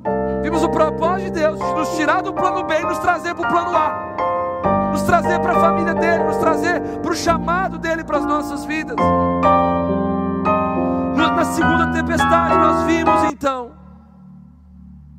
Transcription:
\new Staff \with { instrumentName = "Grand piano" } { \time 5/4 \key c \dorian \tempo 4 = 68 << { <a' d'' f'' a''>8 <bes' ees'' g'' bes''>8~ \tuplet 3/2 { <bes' ees'' g'' bes''>4 <c'' f'' a'' c'''>8~ } <c'' f'' a'' c'''>8 <d'' g'' bes'' d'''>8 \tuplet 3/2 { <ees'' a'' c''' ees'''>4 <f'' bes'' d''' f'''>8 } <ees'' a'' c''' ees'''>8 <c'' f'' a'' c'''>8 | \tuplet 3/2 { <d'' g'' bes'' d'''>4 <bes' ees'' g'' bes''>8 } <d'' g'' bes'' d'''>8 <a' d'' f'' a''>16 <bes' ees'' g'' bes''>2~ <bes' ees'' g'' bes''>8. r8 | <c'' f'' a'' c'''>8 <d'' g'' bes'' d'''>8~ \tuplet 3/2 { <d'' g'' bes'' d'''>4 <ees'' a'' c''' ees'''>8~ } <ees'' a'' c''' ees'''>8 <f'' bes'' d''' f'''>8 \tuplet 3/2 { <fis'' b'' ees''' fis'''>4 <gis'' des''' e''' gis'''>8 <e'' bes'' des''' e'''>4 <ees'' gis'' b'' ees'''>8 } | } \\ { c,4 g4 <ees' f'>2. | g,,4 g4 <d' f'>4 bes,,4 <d' f' aes'' c''' d''' f'''>4 | f,4 g4 <c' f'>4 e,4 <e' fis'>4 | } >> }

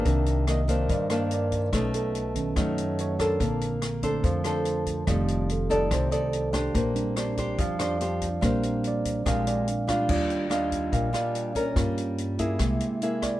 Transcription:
<<
  \new Staff \with { instrumentName = "Tine electric piano" } { \time 4/4 \key bes \major \tempo 4 = 144 r4 ees''8 c''8 d''8 bes'8 d''8 r8 | b'8 a'4 r4. cis''8 bes'8~ | bes'8 r4. c''8 a'4 r8 | g'4 a'4 c''8 a'4. |
c''4 d''4 f''8 d''4. | c''4 d''4 f''8 d''4. | \key ees \major d''4 ees''4 f''8 d''4. | r2. r8 d''8 | }
  \new Staff \with { instrumentName = "Tine electric piano" } { \time 4/4 \key bes \major <ees bes d'>8 r2. r8 | r4. <dis a cis'>8 r2 | <d c'>4. <d a c'>8 r2 | <ees g a>4. r2 r8 |
r8 <g c' d'>4. r2 | <g c' d'>2 <aes c' d'>8 r4. | \key ees \major <g d' f'>8 r2. r8 | <bes des' f'>4. r8 <gis bes e'>2 | }
  \new Staff \with { instrumentName = "Nylon-string guitar" } { \time 4/4 \key bes \major << { <ees bes d'>4 <ees bes d'>8 <ees bes d'>4 <ees bes d'>4. | <a cis' dis'>2 <a cis' dis'>4. <d' a' c''>8~ | <d' a' c''>4 r8 <d' a' c''>4 <d' a' c''>4. | <ees' a' d''>4 r8 <ees' a' d''>4 <ees' a' d''>4 <d' g' c''>8~ |
<d' g' c''>4 <d' g' c''>8 <d' g' c''>4 <d' g' c''>8 <d' g' c''>8 r8 | <d' g' c''>2 <aes d' g'>4 r8 <g d' f'>8~ | \key ees \major <g d' f'>4 <g d' f'>4. <g d' f'>4 <des' f' bes'>8~ | <des' f' bes'>4. <bes fes' aes'>4. <bes e' gis'>4 | } \\ { c2 g,2 | b,2 fis2 | bes2 f2 | f2 c2 |
bes2 f2 | bes2 bes,2 | ees2 bes,2 | g2 c2 | } >> }
  \new Staff \with { instrumentName = "Upright bass" } { \clef bass \time 4/4 \key bes \major c,2 g,2 | b,,2 fis,2 | bes,,2 f,2 | f,,2 c,2 |
bes,,2 f,2 | bes,,2 bes,,2 | \key ees \major ees,2 bes,,8 r4. | g,2 c,8 r4. | }
  \new DrumStaff \with { instrumentName = "Drums" } \drummode { \time 4/4 <hh bd>8 hh8 <hh ss>8 <hh bd>8 <hh bd>8 <hh ss>8 hh8 <hh bd>8 | <hh bd ss>8 hh8 hh8 <hh bd>8 <hh bd ss>8 hh8 hh8 <hh bd ss>8 | <hh bd>8 hh8 <hh ss>8 <hh bd>8 <hh bd>8 <hh ss>8 hh8 <hh bd>8 | <hh bd ss>8 hh8 hh8 <hh bd>8 <hh bd ss>8 hh8 hh8 <hh bd ss>8 |
<hh bd>8 hh8 <hh ss>8 <hh bd>8 <hh bd>8 <hh ss>8 hh8 <hh bd>8 | <hh bd ss>8 hh8 hh8 <hh bd>8 <hh bd ss>8 hh8 hh8 <hh bd ss>8 | <cymc bd>8 hh8 <hh ss>8 <hh bd>8 <hh bd>8 <hh ss>8 hh8 <hh bd>8 | <hh bd ss>8 hh8 hh8 <hh bd>8 <hh bd ss>8 hh8 hh8 <hh bd ss>8 | }
>>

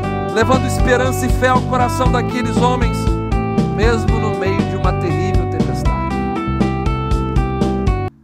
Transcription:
<<
  \new Staff \with { instrumentName = "Clean electric guitar" } { \time 4/4 \key g \major \tempo 4 = 119 g'8. e'16 fis'8 g'8 fis'4. e'8 | g'8 a'8 g'8 a'4 g'4 fis'8 | g'8. e'16 fis'8 g'8 fis'4. e'8 | g'8 a'8 g'8 a'4 g'4 fis'8 | }
  \new Staff \with { instrumentName = "Steel-string acoustic guitar" } { \time 4/4 \key g \major <g, d fis b d'>8 <fis b d'>8 <g, d fis b d'>4 <d fis b d'>8 <fis b d'>8 <g, d fis b d'>8 <fis b d'>8 | <a, e a c' e'>8 <a c' e'>8 <a, e a c' e'>4 <e a c' e'>8 <a c' e'>8 <a, e a c' e'>8 <a c' e'>8 | <g, d fis b d'>8 <fis b d'>8 <g, d fis b d'>4 <d fis b d'>8 <fis b d'>8 <g, d fis b d'>8 <g b e'>8 | <c g b e'>8 <g b e'>8 <c g b e'>4 <c g b e'>8 <g b e'>8 <c g b e'>8 <fis b d'>8 | }
  \new Staff \with { instrumentName = "Picked electric bass" } { \clef bass \time 4/4 \key g \major g,,8 r16 g,,16 g,,8 g,,8 g,,8 g,,8 g,,8 g,,8 | a,,8 r16 a,,16 a,,8 a,,8 a,,8 a,,8 c,8 fis,,8 | g,,8 r16 g,,16 g,,8 g,,8 g,,8 g,,8 b,,8 c,8~ | c,8 r16 c,16 c,8 c,8 c,8 c,8 c,8 g,,8 | }
  \new DrumStaff \with { instrumentName = "Drums" } \drummode { \time 4/4 hh8 hh8 <hh sn>8 <hh bd>8 hh8 <hh bd>8 <hh sn>8 hh8 | <hh bd>8 hh8 <hh sn>8 <hh bd>8 <hh bd>8 <hh bd>8 <hh sn>8 <hho bd>8 | <hh bd>8 hh8 <hh sn>8 <hh bd>8 hh8 <hh bd>8 <hh sn>8 <hh bd>8 | hh8 hh8 <hh sn>8 <hh bd>8 <hh bd>8 <hh bd>8 <hh sn>8 <hh bd>8 | }
>>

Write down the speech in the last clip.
levando esperança e fé ao coração daqueles homens, mesmo no meio de uma terrível tempestade.